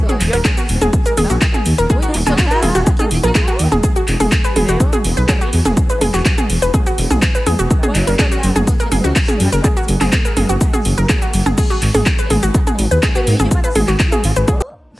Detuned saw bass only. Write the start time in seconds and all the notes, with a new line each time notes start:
0.21 D#1
0.33 D#1
0.69 D#1
0.81 D#1
1.17 D#1
1.30 A#1
1.66 D#2
1.78 D#1
2.14 D#1
2.27 D#1
2.62 D#1
2.75 D#1
3.11 D#1
3.23 A#1
3.59 D#2
3.72 D#1
4.08 E1
4.20 E1
4.56 E1
4.69 E1
5.04 E1
5.17 B1
5.53 E2
5.65 E1
6.01 E1
6.14 E1
6.50 E1
6.62 E1
6.98 E1
7.11 B1
7.46 E2
7.59 E1
7.95 F#1
8.07 F#1
8.43 F#1
8.56 F#1
8.92 F#1
9.04 C#2
9.40 F#2
9.52 F#1
9.88 F#1
10.01 F#1
10.37 F#1
10.49 F#1
10.85 F#1
10.98 F#1
11.34 F#1
11.46 F#1
11.82 G#1
11.94 G#1
12.30 G#1
12.43 G#1
12.79 G#1
12.91 D#2
13.27 G#2
13.40 G#1
13.75 G#1
13.88 G#1
14.24 G#1
14.36 G#1